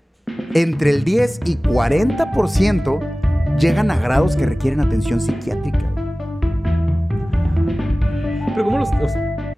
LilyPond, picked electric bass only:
\new Staff \with { instrumentName = "Picked electric bass" } { \clef bass \time 7/8 \key e \minor \tempo 4 = 132 r2. r8 | g,,8 g,,8 r8 g,,16 g,,16 g,,4. | e,,8 d,4 e,,16 g,,16 d,8. g,,8. | g,,8 g,,8 r8 g,,16 g,,16 g,,4. |
g,,8 e,4 g,,16 g,,16 e,8. g,,8. | g,,8 g,,8 r8 g,,16 g,,16 g,,4. | }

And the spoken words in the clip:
entre el 10 y 40% llegan a grados que requieren atención psiquiátrica, güey. Pero ¿cómo los... os-